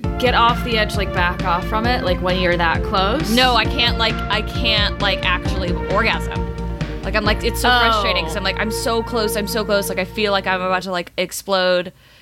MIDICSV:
0, 0, Header, 1, 7, 480
1, 0, Start_track
1, 0, Key_signature, -2, "major"
1, 0, Tempo, 451128
1, 43, Time_signature, 4, 2, 24, 8
1, 11509, End_track
2, 0, Start_track
2, 0, Title_t, "Analog polysynth"
2, 0, Program_c, 0, 90
2, 46, Note_on_c, 0, 77, 116
2, 1006, Note_on_c, 0, 74, 107
2, 1033, Note_off_c, 0, 77, 0
2, 1472, Note_off_c, 0, 74, 0
2, 1485, Note_on_c, 0, 74, 103
2, 1930, Note_off_c, 0, 74, 0
2, 1966, Note_on_c, 0, 72, 97
2, 2433, Note_off_c, 0, 72, 0
2, 2445, Note_on_c, 0, 72, 98
2, 2926, Note_on_c, 0, 69, 91
2, 2938, Note_off_c, 0, 72, 0
2, 3165, Note_on_c, 0, 67, 83
2, 3171, Note_off_c, 0, 69, 0
2, 3610, Note_off_c, 0, 67, 0
2, 3888, Note_on_c, 0, 77, 116
2, 4844, Note_on_c, 0, 74, 109
2, 4874, Note_off_c, 0, 77, 0
2, 5310, Note_off_c, 0, 74, 0
2, 5323, Note_on_c, 0, 74, 103
2, 5802, Note_on_c, 0, 72, 91
2, 5817, Note_off_c, 0, 74, 0
2, 6044, Note_on_c, 0, 70, 96
2, 6050, Note_off_c, 0, 72, 0
2, 7441, Note_off_c, 0, 70, 0
2, 7723, Note_on_c, 0, 70, 103
2, 11509, Note_off_c, 0, 70, 0
2, 11509, End_track
3, 0, Start_track
3, 0, Title_t, "Grand piano"
3, 0, Program_c, 1, 0
3, 41, Note_on_c, 1, 62, 63
3, 41, Note_on_c, 1, 65, 61
3, 41, Note_on_c, 1, 69, 75
3, 1924, Note_off_c, 1, 62, 0
3, 1924, Note_off_c, 1, 65, 0
3, 1924, Note_off_c, 1, 69, 0
3, 1962, Note_on_c, 1, 60, 66
3, 1962, Note_on_c, 1, 65, 64
3, 1963, Note_on_c, 1, 67, 75
3, 3844, Note_off_c, 1, 60, 0
3, 3844, Note_off_c, 1, 65, 0
3, 3844, Note_off_c, 1, 67, 0
3, 3882, Note_on_c, 1, 62, 66
3, 3882, Note_on_c, 1, 65, 62
3, 3882, Note_on_c, 1, 70, 78
3, 5764, Note_off_c, 1, 62, 0
3, 5764, Note_off_c, 1, 65, 0
3, 5764, Note_off_c, 1, 70, 0
3, 5802, Note_on_c, 1, 62, 70
3, 5802, Note_on_c, 1, 63, 60
3, 5802, Note_on_c, 1, 67, 76
3, 7684, Note_off_c, 1, 62, 0
3, 7684, Note_off_c, 1, 63, 0
3, 7684, Note_off_c, 1, 67, 0
3, 7702, Note_on_c, 1, 62, 84
3, 7724, Note_on_c, 1, 65, 80
3, 7745, Note_on_c, 1, 70, 95
3, 11509, Note_off_c, 1, 62, 0
3, 11509, Note_off_c, 1, 65, 0
3, 11509, Note_off_c, 1, 70, 0
3, 11509, End_track
4, 0, Start_track
4, 0, Title_t, "Synth pluck"
4, 0, Program_c, 2, 84
4, 43, Note_on_c, 2, 62, 94
4, 253, Note_off_c, 2, 62, 0
4, 283, Note_on_c, 2, 65, 77
4, 388, Note_off_c, 2, 65, 0
4, 402, Note_on_c, 2, 65, 78
4, 613, Note_off_c, 2, 65, 0
4, 643, Note_on_c, 2, 67, 78
4, 748, Note_off_c, 2, 67, 0
4, 762, Note_on_c, 2, 69, 82
4, 973, Note_off_c, 2, 69, 0
4, 1002, Note_on_c, 2, 65, 89
4, 1108, Note_off_c, 2, 65, 0
4, 1123, Note_on_c, 2, 67, 76
4, 1333, Note_off_c, 2, 67, 0
4, 1362, Note_on_c, 2, 65, 77
4, 1467, Note_off_c, 2, 65, 0
4, 1481, Note_on_c, 2, 62, 83
4, 1692, Note_off_c, 2, 62, 0
4, 1722, Note_on_c, 2, 65, 81
4, 1828, Note_off_c, 2, 65, 0
4, 1842, Note_on_c, 2, 62, 74
4, 1948, Note_off_c, 2, 62, 0
4, 1963, Note_on_c, 2, 60, 95
4, 2173, Note_off_c, 2, 60, 0
4, 2202, Note_on_c, 2, 65, 79
4, 2307, Note_off_c, 2, 65, 0
4, 2323, Note_on_c, 2, 65, 75
4, 2533, Note_off_c, 2, 65, 0
4, 2561, Note_on_c, 2, 67, 73
4, 2667, Note_off_c, 2, 67, 0
4, 2683, Note_on_c, 2, 69, 85
4, 2893, Note_off_c, 2, 69, 0
4, 2922, Note_on_c, 2, 65, 92
4, 3028, Note_off_c, 2, 65, 0
4, 3042, Note_on_c, 2, 67, 75
4, 3253, Note_off_c, 2, 67, 0
4, 3283, Note_on_c, 2, 65, 75
4, 3388, Note_off_c, 2, 65, 0
4, 3402, Note_on_c, 2, 62, 86
4, 3613, Note_off_c, 2, 62, 0
4, 3643, Note_on_c, 2, 65, 85
4, 3748, Note_off_c, 2, 65, 0
4, 3762, Note_on_c, 2, 62, 76
4, 3868, Note_off_c, 2, 62, 0
4, 3882, Note_on_c, 2, 62, 96
4, 4093, Note_off_c, 2, 62, 0
4, 4122, Note_on_c, 2, 65, 78
4, 4228, Note_off_c, 2, 65, 0
4, 4242, Note_on_c, 2, 65, 77
4, 4453, Note_off_c, 2, 65, 0
4, 4483, Note_on_c, 2, 67, 76
4, 4588, Note_off_c, 2, 67, 0
4, 4603, Note_on_c, 2, 69, 82
4, 4813, Note_off_c, 2, 69, 0
4, 4843, Note_on_c, 2, 65, 91
4, 4948, Note_off_c, 2, 65, 0
4, 4963, Note_on_c, 2, 67, 79
4, 5173, Note_off_c, 2, 67, 0
4, 5203, Note_on_c, 2, 65, 77
4, 5308, Note_off_c, 2, 65, 0
4, 5322, Note_on_c, 2, 62, 86
4, 5533, Note_off_c, 2, 62, 0
4, 5563, Note_on_c, 2, 65, 83
4, 5668, Note_off_c, 2, 65, 0
4, 5682, Note_on_c, 2, 62, 73
4, 5788, Note_off_c, 2, 62, 0
4, 5802, Note_on_c, 2, 62, 94
4, 6013, Note_off_c, 2, 62, 0
4, 6043, Note_on_c, 2, 65, 79
4, 6148, Note_off_c, 2, 65, 0
4, 6162, Note_on_c, 2, 63, 77
4, 6373, Note_off_c, 2, 63, 0
4, 6403, Note_on_c, 2, 65, 74
4, 6508, Note_off_c, 2, 65, 0
4, 6523, Note_on_c, 2, 67, 82
4, 6733, Note_off_c, 2, 67, 0
4, 6762, Note_on_c, 2, 65, 90
4, 6868, Note_off_c, 2, 65, 0
4, 6883, Note_on_c, 2, 67, 79
4, 7093, Note_off_c, 2, 67, 0
4, 7123, Note_on_c, 2, 65, 79
4, 7228, Note_off_c, 2, 65, 0
4, 7244, Note_on_c, 2, 63, 87
4, 7454, Note_off_c, 2, 63, 0
4, 7483, Note_on_c, 2, 67, 83
4, 7588, Note_off_c, 2, 67, 0
4, 7603, Note_on_c, 2, 62, 77
4, 7708, Note_off_c, 2, 62, 0
4, 7723, Note_on_c, 2, 58, 74
4, 7766, Note_on_c, 2, 62, 75
4, 7809, Note_on_c, 2, 65, 73
4, 7851, Note_on_c, 2, 70, 71
4, 11509, Note_off_c, 2, 58, 0
4, 11509, Note_off_c, 2, 62, 0
4, 11509, Note_off_c, 2, 65, 0
4, 11509, Note_off_c, 2, 70, 0
4, 11509, End_track
5, 0, Start_track
5, 0, Title_t, "String machine"
5, 0, Program_c, 3, 50
5, 43, Note_on_c, 3, 50, 77
5, 43, Note_on_c, 3, 53, 69
5, 43, Note_on_c, 3, 65, 85
5, 44, Note_on_c, 3, 57, 70
5, 1944, Note_off_c, 3, 50, 0
5, 1944, Note_off_c, 3, 57, 0
5, 1963, Note_on_c, 3, 55, 74
5, 1964, Note_on_c, 3, 48, 77
5, 3844, Note_off_c, 3, 65, 0
5, 3864, Note_off_c, 3, 48, 0
5, 3864, Note_off_c, 3, 55, 0
5, 3883, Note_on_c, 3, 50, 80
5, 3884, Note_on_c, 3, 65, 86
5, 3885, Note_on_c, 3, 58, 70
5, 5761, Note_off_c, 3, 53, 0
5, 5784, Note_off_c, 3, 50, 0
5, 5784, Note_off_c, 3, 65, 0
5, 5801, Note_on_c, 3, 51, 78
5, 5802, Note_on_c, 3, 67, 88
5, 5802, Note_on_c, 3, 74, 73
5, 7685, Note_off_c, 3, 58, 0
5, 7703, Note_off_c, 3, 51, 0
5, 7703, Note_off_c, 3, 67, 0
5, 7703, Note_off_c, 3, 74, 0
5, 7721, Note_on_c, 3, 53, 80
5, 7722, Note_on_c, 3, 58, 72
5, 7722, Note_on_c, 3, 62, 73
5, 7722, Note_on_c, 3, 70, 88
5, 11509, Note_off_c, 3, 53, 0
5, 11509, Note_off_c, 3, 58, 0
5, 11509, Note_off_c, 3, 62, 0
5, 11509, Note_off_c, 3, 70, 0
5, 11509, End_track
6, 0, Start_track
6, 0, Title_t, "FM bass"
6, 0, Program_c, 4, 39
6, 43, Note_on_c, 4, 34, 104
6, 211, Note_off_c, 4, 34, 0
6, 283, Note_on_c, 4, 34, 98
6, 451, Note_off_c, 4, 34, 0
6, 522, Note_on_c, 4, 34, 104
6, 690, Note_off_c, 4, 34, 0
6, 762, Note_on_c, 4, 34, 102
6, 930, Note_off_c, 4, 34, 0
6, 1004, Note_on_c, 4, 34, 106
6, 1171, Note_off_c, 4, 34, 0
6, 1244, Note_on_c, 4, 34, 103
6, 1412, Note_off_c, 4, 34, 0
6, 1482, Note_on_c, 4, 33, 92
6, 1650, Note_off_c, 4, 33, 0
6, 1722, Note_on_c, 4, 33, 94
6, 1890, Note_off_c, 4, 33, 0
6, 1963, Note_on_c, 4, 34, 115
6, 2131, Note_off_c, 4, 34, 0
6, 2202, Note_on_c, 4, 34, 100
6, 2370, Note_off_c, 4, 34, 0
6, 2443, Note_on_c, 4, 34, 105
6, 2611, Note_off_c, 4, 34, 0
6, 2683, Note_on_c, 4, 34, 95
6, 2851, Note_off_c, 4, 34, 0
6, 2924, Note_on_c, 4, 34, 108
6, 3092, Note_off_c, 4, 34, 0
6, 3164, Note_on_c, 4, 34, 104
6, 3332, Note_off_c, 4, 34, 0
6, 3404, Note_on_c, 4, 33, 97
6, 3572, Note_off_c, 4, 33, 0
6, 3644, Note_on_c, 4, 33, 90
6, 3812, Note_off_c, 4, 33, 0
6, 3883, Note_on_c, 4, 34, 101
6, 4051, Note_off_c, 4, 34, 0
6, 4122, Note_on_c, 4, 34, 101
6, 4290, Note_off_c, 4, 34, 0
6, 4364, Note_on_c, 4, 34, 101
6, 4531, Note_off_c, 4, 34, 0
6, 4605, Note_on_c, 4, 34, 110
6, 4772, Note_off_c, 4, 34, 0
6, 4844, Note_on_c, 4, 34, 110
6, 5011, Note_off_c, 4, 34, 0
6, 5084, Note_on_c, 4, 34, 99
6, 5252, Note_off_c, 4, 34, 0
6, 5324, Note_on_c, 4, 33, 93
6, 5492, Note_off_c, 4, 33, 0
6, 5564, Note_on_c, 4, 33, 93
6, 5732, Note_off_c, 4, 33, 0
6, 5802, Note_on_c, 4, 34, 111
6, 5970, Note_off_c, 4, 34, 0
6, 6042, Note_on_c, 4, 34, 108
6, 6211, Note_off_c, 4, 34, 0
6, 6283, Note_on_c, 4, 34, 101
6, 6451, Note_off_c, 4, 34, 0
6, 6523, Note_on_c, 4, 34, 100
6, 6691, Note_off_c, 4, 34, 0
6, 6764, Note_on_c, 4, 34, 106
6, 6932, Note_off_c, 4, 34, 0
6, 7003, Note_on_c, 4, 34, 97
6, 7171, Note_off_c, 4, 34, 0
6, 7243, Note_on_c, 4, 33, 94
6, 7411, Note_off_c, 4, 33, 0
6, 7484, Note_on_c, 4, 33, 90
6, 7652, Note_off_c, 4, 33, 0
6, 7723, Note_on_c, 4, 34, 105
6, 11509, Note_off_c, 4, 34, 0
6, 11509, End_track
7, 0, Start_track
7, 0, Title_t, "Drums"
7, 42, Note_on_c, 9, 42, 69
7, 43, Note_on_c, 9, 36, 116
7, 149, Note_off_c, 9, 36, 0
7, 149, Note_off_c, 9, 42, 0
7, 283, Note_on_c, 9, 36, 89
7, 283, Note_on_c, 9, 42, 67
7, 389, Note_off_c, 9, 36, 0
7, 390, Note_off_c, 9, 42, 0
7, 521, Note_on_c, 9, 38, 121
7, 524, Note_on_c, 9, 42, 62
7, 627, Note_off_c, 9, 38, 0
7, 631, Note_off_c, 9, 42, 0
7, 763, Note_on_c, 9, 42, 76
7, 870, Note_off_c, 9, 42, 0
7, 1002, Note_on_c, 9, 42, 75
7, 1004, Note_on_c, 9, 36, 96
7, 1109, Note_off_c, 9, 42, 0
7, 1110, Note_off_c, 9, 36, 0
7, 1242, Note_on_c, 9, 42, 67
7, 1244, Note_on_c, 9, 36, 96
7, 1349, Note_off_c, 9, 42, 0
7, 1351, Note_off_c, 9, 36, 0
7, 1484, Note_on_c, 9, 38, 109
7, 1484, Note_on_c, 9, 42, 77
7, 1590, Note_off_c, 9, 42, 0
7, 1591, Note_off_c, 9, 38, 0
7, 1724, Note_on_c, 9, 42, 72
7, 1831, Note_off_c, 9, 42, 0
7, 1963, Note_on_c, 9, 36, 114
7, 1963, Note_on_c, 9, 42, 70
7, 2069, Note_off_c, 9, 36, 0
7, 2069, Note_off_c, 9, 42, 0
7, 2203, Note_on_c, 9, 36, 89
7, 2203, Note_on_c, 9, 42, 69
7, 2309, Note_off_c, 9, 36, 0
7, 2310, Note_off_c, 9, 42, 0
7, 2440, Note_on_c, 9, 38, 122
7, 2444, Note_on_c, 9, 42, 61
7, 2547, Note_off_c, 9, 38, 0
7, 2550, Note_off_c, 9, 42, 0
7, 2684, Note_on_c, 9, 42, 78
7, 2790, Note_off_c, 9, 42, 0
7, 2924, Note_on_c, 9, 36, 98
7, 2924, Note_on_c, 9, 42, 73
7, 3030, Note_off_c, 9, 36, 0
7, 3030, Note_off_c, 9, 42, 0
7, 3164, Note_on_c, 9, 42, 68
7, 3270, Note_off_c, 9, 42, 0
7, 3403, Note_on_c, 9, 42, 79
7, 3404, Note_on_c, 9, 38, 114
7, 3509, Note_off_c, 9, 42, 0
7, 3510, Note_off_c, 9, 38, 0
7, 3643, Note_on_c, 9, 42, 73
7, 3750, Note_off_c, 9, 42, 0
7, 3883, Note_on_c, 9, 36, 117
7, 3883, Note_on_c, 9, 42, 72
7, 3989, Note_off_c, 9, 36, 0
7, 3989, Note_off_c, 9, 42, 0
7, 4122, Note_on_c, 9, 36, 92
7, 4122, Note_on_c, 9, 42, 69
7, 4229, Note_off_c, 9, 36, 0
7, 4229, Note_off_c, 9, 42, 0
7, 4361, Note_on_c, 9, 38, 123
7, 4364, Note_on_c, 9, 42, 62
7, 4467, Note_off_c, 9, 38, 0
7, 4470, Note_off_c, 9, 42, 0
7, 4604, Note_on_c, 9, 42, 77
7, 4710, Note_off_c, 9, 42, 0
7, 4842, Note_on_c, 9, 42, 72
7, 4844, Note_on_c, 9, 36, 96
7, 4949, Note_off_c, 9, 42, 0
7, 4950, Note_off_c, 9, 36, 0
7, 5082, Note_on_c, 9, 42, 70
7, 5084, Note_on_c, 9, 36, 91
7, 5188, Note_off_c, 9, 42, 0
7, 5190, Note_off_c, 9, 36, 0
7, 5322, Note_on_c, 9, 42, 79
7, 5323, Note_on_c, 9, 38, 114
7, 5429, Note_off_c, 9, 38, 0
7, 5429, Note_off_c, 9, 42, 0
7, 5564, Note_on_c, 9, 42, 73
7, 5670, Note_off_c, 9, 42, 0
7, 5802, Note_on_c, 9, 36, 121
7, 5802, Note_on_c, 9, 42, 70
7, 5908, Note_off_c, 9, 42, 0
7, 5909, Note_off_c, 9, 36, 0
7, 5921, Note_on_c, 9, 45, 90
7, 6028, Note_off_c, 9, 45, 0
7, 6040, Note_on_c, 9, 56, 69
7, 6042, Note_on_c, 9, 36, 89
7, 6043, Note_on_c, 9, 42, 71
7, 6147, Note_off_c, 9, 56, 0
7, 6149, Note_off_c, 9, 36, 0
7, 6150, Note_off_c, 9, 42, 0
7, 6281, Note_on_c, 9, 38, 122
7, 6285, Note_on_c, 9, 42, 64
7, 6388, Note_off_c, 9, 38, 0
7, 6391, Note_off_c, 9, 42, 0
7, 6524, Note_on_c, 9, 42, 78
7, 6630, Note_off_c, 9, 42, 0
7, 6763, Note_on_c, 9, 42, 75
7, 6764, Note_on_c, 9, 36, 98
7, 6869, Note_off_c, 9, 42, 0
7, 6871, Note_off_c, 9, 36, 0
7, 7003, Note_on_c, 9, 42, 69
7, 7109, Note_off_c, 9, 42, 0
7, 7244, Note_on_c, 9, 38, 112
7, 7244, Note_on_c, 9, 42, 80
7, 7350, Note_off_c, 9, 42, 0
7, 7351, Note_off_c, 9, 38, 0
7, 7484, Note_on_c, 9, 42, 73
7, 7591, Note_off_c, 9, 42, 0
7, 7723, Note_on_c, 9, 36, 105
7, 7724, Note_on_c, 9, 43, 101
7, 7830, Note_off_c, 9, 36, 0
7, 7830, Note_off_c, 9, 43, 0
7, 11509, End_track
0, 0, End_of_file